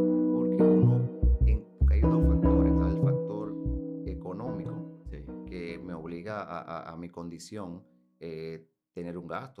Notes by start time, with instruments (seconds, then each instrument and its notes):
Already playing: fm electric piano F#3 B3 D#4 B4
0.59 fm electric piano F#3 B3 D#4 A#4
0.82 analog synth bass B2
1.22 analog synth bass B1
1.41 analog synth bass B1
1.81 analog synth bass C#2
2.02 fm electric piano E3 C#4 D#4 B4
2.22 analog synth bass C#2
2.42 analog synth bass C#2, fm electric piano E3 C#4 D#4 B4
3.03 analog synth bass C#3
3.43 analog synth bass B1
3.65 analog synth bass B1
4.06 analog synth bass C#2
4.46 fm electric piano E3 C#4 D#4 B4
4.64 analog synth bass B2, fm electric piano E3 C#4 D#4 B4
5.05 analog synth bass B1
5.27 fm electric piano F#3 B3 D#4 A#4
5.46 analog synth bass B1
5.67 analog synth bass B1, fm electric piano F#3 B3 D#4 B4
6.27 analog synth bass B2
7.71 analog synth bass B2, fm electric piano F#3 B3 D#4 C#5